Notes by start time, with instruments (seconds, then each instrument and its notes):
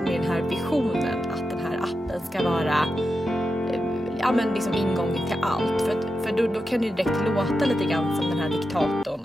0.06 grand piano F2 C3 A3 C4 F4 A4, clean electric guitar A4
0.51 clean electric guitar A#4
0.66 clean electric guitar A4
0.94 grand piano A3 C4 F4 A4, clean electric guitar F4
1.08 grand piano A3 C4 F4 A4
2.39 grand piano F2 C3 A3 C4 F4 A4, clean electric guitar A4
2.83 clean electric guitar A#4
2.98 clean electric guitar A4
3.27 grand piano A3 C4 F4 A4, clean electric guitar F4
4.29 grand piano A3 C4 F4 A4
4.72 grand piano F2 C3 A3 C4 F4 A4, clean electric guitar A4
5.16 clean electric guitar A#4
5.59 grand piano A3 C4 F4 A4, clean electric guitar A4
5.74 grand piano A3 C4 F4 A4
7.06 grand piano G2 D3 G3 A#3 D4 G4 A#4
7.49 grand piano G3 A#3 D4 G4 A4
7.65 clean electric guitar A#4
7.93 clean electric guitar G4
8.22 clean electric guitar A#4
8.51 clean electric guitar A4
8.80 grand piano G3 A#3 D4 G4 A4, clean electric guitar G4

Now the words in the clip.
med den här visionen att den här appen ska vara ja, men liksom ingången till allt. För, för då, då kan det ju direkt låta lite grann som den här diktatorn